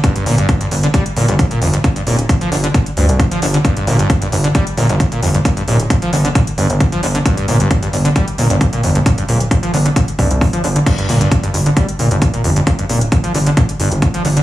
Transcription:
<<
  \new Staff \with { instrumentName = "Acid bass" } { \clef bass \time 4/4 \key g \minor \tempo 4 = 133 g,16 g,16 bes,16 g,16 r16 g,16 g,16 d16 g16 r16 bes,16 g,16 g,,16 bes,16 f,16 g,16 | bes,16 g,16 bes,16 r16 g,,16 f16 d16 d16 bes,16 r16 g,16 r16 g,,16 f16 d16 d16 | g,16 g,16 bes,16 g,16 r16 g,16 g,16 d16 g16 r16 bes,16 g,16 g,,16 bes,16 f,16 g,16 | bes,16 g,16 bes,16 r16 g,,16 f16 d16 d16 bes,16 r16 g,16 r16 g,,16 f16 d16 d16 |
g,16 g,16 bes,16 g,16 r16 g,16 g,16 d16 g16 r16 bes,16 g,16 g,,16 bes,16 f,16 g,16 | bes,16 g,16 bes,16 r16 g,,16 f16 d16 d16 bes,16 r16 g,16 r16 g,,16 f16 d16 d16 | g,16 g,16 bes,16 g,16 r16 g,16 g,16 d16 g16 r16 bes,16 g,16 g,,16 bes,16 f,16 g,16 | bes,16 g,16 bes,16 r16 g,,16 f16 d16 d16 bes,16 r16 g,16 r16 g,,16 f16 d16 d16 | }
  \new Staff \with { instrumentName = "Analog synth bass" } { \clef bass \time 4/4 \key g \minor r8 g,,16 r8. g,,16 r8. g,,16 g,,16 r8 g,,16 r16 | r8 d,,16 r8. g,,16 r8. d,16 c,16 r8 g,,16 r16 | r8 g,,16 r8. g,,16 r8. g,,16 g,,16 r8 g,,16 r16 | r8 d,,16 r8. g,,16 r8. g,,16 g,,16 r8 g,,16 r16 |
r8 g,,16 r8. g,,16 r8. g,,16 g,,16 r8 g,,16 r16 | r8 d,,16 r8. g,,16 r8. c,16 c,16 r8 g,,16 r16 | r8 g,,16 r8. g,,16 r8. g,,16 g,,16 r8 g,,16 r16 | r8 d,,16 r8. g,,16 r8. g,,16 g,,16 r8 g,,16 r16 | }
  \new DrumStaff \with { instrumentName = "Drums" } \drummode { \time 4/4 <hh bd>16 hh16 hho16 hh16 <hh bd>16 hh16 hho16 hh16 <hh bd>16 hh16 hho16 hh16 <hh bd>16 hh16 hho16 hh16 | <hh bd>16 hh16 hho16 hh16 <hh bd>16 hh16 hho16 hh16 <hh bd>16 hh16 hho16 hh16 <hh bd>16 hh16 hho16 hh16 | <hh bd>16 hh16 hho16 hh16 <hh bd>16 hh16 hho16 hh16 <hh bd>16 hh16 hho16 hh16 <hh bd>16 hh16 hho16 hh16 | <hh bd>16 hh16 hho16 hh16 <hh bd>16 hh16 hho16 hh16 <hh bd>16 hh16 hho16 hh16 <hh bd>16 hh16 hho16 hh16 |
<hh bd>16 hh16 hho16 hh16 <hh bd>16 hh16 hho16 hh16 <hh bd>16 hh16 hho16 hh16 <hh bd>16 hh16 hho16 hh16 | <hh bd>16 hh16 hho16 hh16 <hh bd>16 hh16 hho16 hh16 <hh bd>16 hh16 <hho bd>16 hh16 <hho bd>16 hh16 hho16 hh16 | <cymc hh bd>16 hh16 hho16 hh16 <hh bd>16 hh16 hho16 hh16 <hh bd>16 hh16 hho16 hh16 <hh bd>16 hh16 hho16 hh16 | <hh bd>16 hh16 hho16 hh16 <hh bd>16 hh16 hho16 hh16 <hh bd>16 hh16 hho16 hh16 <hh bd>16 hh16 hho16 hh16 | }
>>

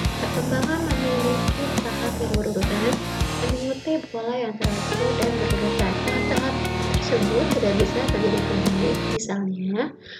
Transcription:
<<
  \new Staff \with { instrumentName = "Lead electric guitar" } { \time 4/4 \key ees \minor \tempo 4 = 104 r1 | r1 | r8 bes'4 bes'8 ges'8 aes'8 ges'8 ges'8~ | ges'4 des'8 ees'8 ees'4. r8 | }
  \new Staff \with { instrumentName = "Distorted electric guitar" } { \clef bass \time 4/4 \key ees \minor <ees, bes, ees>8 <ees, bes,>8 <ees, bes,>8 <bes, f bes>4 <ees, bes, ees>8 <des aes des'>8 <ees, bes,>8 | r8 <bes, f bes>4 <ees, bes, ees>8 r2 | <ees, bes, ees>4. <ees, bes, ees>2~ <ees, bes, ees>8 | <ees, bes, ees>4. <ees, bes, ees>2~ <ees, bes, ees>8 | }
  \new Staff \with { instrumentName = "Picked electric bass" } { \clef bass \time 4/4 \key ees \minor ees,,8 ees,,8 ees,,8 bes,,4 ees,,8 des,8 ees,,8 | r8 bes,,4 ees,,8 r2 | ees,,8 ees,,8 ees,,8 des,8 ees,,4 ees,,4 | ees,,8 des,8 ees,,4 ees,,8 ees,,8 ees,,8 bes,,8 | }
  \new DrumStaff \with { instrumentName = "Drums" } \drummode { \time 4/4 <hho bd>8 hho8 <hho sn>8 <hho bd>8 hho8 <hho bd>8 <hho sn>8 hho8 | <hho bd>8 <hho bd>8 <hho sn>8 <cymc bd>8 <cymc bd>4 r4 | <cymc bd>8 <cymr sn>8 <cymr sn>8 <bd cymr>8 <bd cymr>8 cymr8 <cymr sn>8 cymr16 sn16 | <bd cymr>8 <cymr sn>8 <cymr sn>8 <bd cymr>8 <bd cymr>8 cymr8 <cymr sn>8 cymr16 sn16 | }
>>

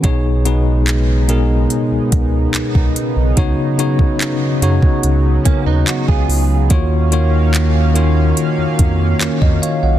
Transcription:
<<
  \new Staff \with { instrumentName = "Tine electric piano" } { \time 4/4 \key ces \lydian \tempo 4 = 72 <b, b dis' gis' cis''>8 <b, b dis' gis' b'>8 r8 <b, b dis' gis' bes'>4. r4 | <des ces' ees' ges' des''>8 <des ces' ees' ges' des''>8 r8 <des ces' ees' ges' des''>4. r4 | <ees bes f' ges' des''>8 <ees bes f' ges' des''>8 r8 <ees bes f' ges' des''>4. <bes' des''>16 ees''16 <des'' f''>16 <ees'' ges''>16 | }
  \new Staff \with { instrumentName = "Clean electric guitar" } { \time 4/4 \key ces \lydian r1 | r2 r8 <bes des'>16 <ces' ees'>16 <ees' ges'>16 <f' aes'>8. | r1 | }
  \new Staff \with { instrumentName = "Analog synth pad" } { \time 4/4 \key ces \lydian << { <cis b dis'>1~ | <cis b dis'>1 | <ees des' f''>1 | } \\ { gis1 | ges1 | bes1 | } >> }
  \new Staff \with { instrumentName = "Analog synth bass" } { \clef bass \time 4/4 \key ces \lydian b,,2 r16 cis,16 cis,8 cis,16 cis,16 r16 b,,16 | des,16 r16 des16 des8 r16 ges,16 des16 des,8 r16 ees,16 r16 des,16 des,8 | ees,2 r16 f,16 f,8 f,16 f,16 r16 ces,16 | }
  \new DrumStaff \with { instrumentName = "Drums" } \drummode { \time 4/4 <hh bd>8 hh8 <hc hh>8 hh8 hh8 <hh bd>8 <hc hh>16 bd16 hh8 | <hh bd>8 hh16 bd16 <hc hh>8 hh16 bd16 hh8 <hh bd>8 <hc hh>16 bd16 hho8 | <hh bd>8 hh8 <hc hh>8 hh8 hh8 <hh bd>8 <hc hh>16 bd16 hh8 | }
>>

